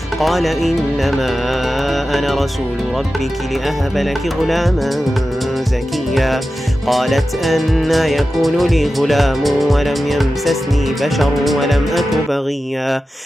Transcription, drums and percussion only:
0.02 djembe tone
0.12 cross-stick
0.27 djembe slap
0.37 djembe tone
0.63 djembe tone
1.02 djembe tone, djembe bass
1.13 cross-stick
1.28 djembe tone
1.53 djembe slap
1.64 djembe tone
1.79 djembe slap
1.88 djembe tone
2.14 cross-stick
2.30 djembe tone
2.40 djembe bass
2.54 djembe tone
2.90 djembe tone
3.05 djembe bass
3.15 cross-stick, djembe tone
3.40 cross-stick
3.55 djembe slap, djembe tone
3.80 djembe tone, djembe bass
4.15 cross-stick, djembe tone
4.31 djembe slap
4.40 djembe tone
4.66 kick, mid tom, high conga, maracas
4.81 maracas
4.91 muted conga, maracas
5.06 mid tom, high conga, maracas
5.16 kick, cross-stick, maracas
5.32 muted conga, maracas
5.41 low conga, maracas
5.56 maracas
5.66 kick, low conga, maracas
5.81 muted conga, maracas
5.92 high conga, maracas
6.06 low conga, maracas
6.17 kick, cross-stick, muted conga, high conga, maracas
6.32 maracas
6.42 high conga, maracas
6.56 muted conga, maracas
6.67 kick, mid tom, high conga, maracas
6.82 maracas
6.92 muted conga, maracas
7.07 mid tom, high conga, maracas
7.18 kick, cross-stick, maracas
7.32 muted conga, maracas
7.43 low conga, maracas
7.58 maracas
7.68 kick, high conga, maracas
7.83 muted conga, maracas
7.93 high conga, low conga, maracas
8.08 low conga, maracas
8.18 kick, cross-stick, muted conga, high conga, maracas
8.33 maracas
8.44 high conga, maracas
8.59 muted conga, low conga, maracas
8.69 kick, mid tom, high conga, maracas
8.85 maracas
8.94 muted conga, maracas
9.09 mid tom, high conga, maracas
9.20 kick, cross-stick, maracas
9.34 muted conga, maracas
9.45 low conga, maracas
9.60 maracas
9.70 kick, low conga, maracas
9.86 muted conga, maracas
9.95 high conga, maracas
10.10 low conga, maracas
10.20 kick, cross-stick, muted conga, high conga, maracas
10.36 maracas
10.46 high conga, maracas
10.61 muted conga, maracas
10.71 kick, mid tom, high conga, maracas
10.86 maracas
10.95 muted conga, maracas
11.11 mid tom, high conga, maracas
11.21 kick, cross-stick, maracas
11.36 muted conga, maracas
11.46 low conga, maracas
11.62 maracas
11.71 kick, high conga, maracas
11.87 muted conga, maracas
11.97 high conga, low conga, maracas
12.12 low conga, maracas

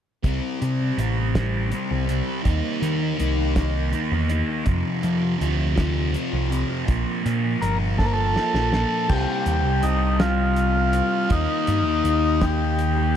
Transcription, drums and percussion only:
0.24 kick, closed hi-hat
0.62 closed hi-hat
0.99 closed hi-hat
1.35 kick, snare, closed hi-hat
1.72 closed hi-hat
2.09 closed hi-hat
2.45 kick, closed hi-hat
2.83 closed hi-hat
3.20 closed hi-hat
3.56 kick, snare, closed hi-hat
3.93 closed hi-hat
4.29 closed hi-hat
4.66 kick, closed hi-hat
5.03 closed hi-hat
5.41 closed hi-hat
5.77 kick, snare, closed hi-hat
6.14 closed hi-hat
6.52 closed hi-hat
6.88 kick, closed hi-hat
7.26 closed hi-hat
7.62 closed hi-hat
7.99 kick, snare
8.36 snare
8.55 snare
8.73 snare
9.09 kick, crash
9.46 closed hi-hat
9.83 closed hi-hat
10.20 snare, closed hi-hat
10.56 closed hi-hat
10.93 closed hi-hat
11.30 kick, closed hi-hat
11.67 closed hi-hat
12.05 closed hi-hat
12.41 kick, snare, closed hi-hat
12.79 closed hi-hat

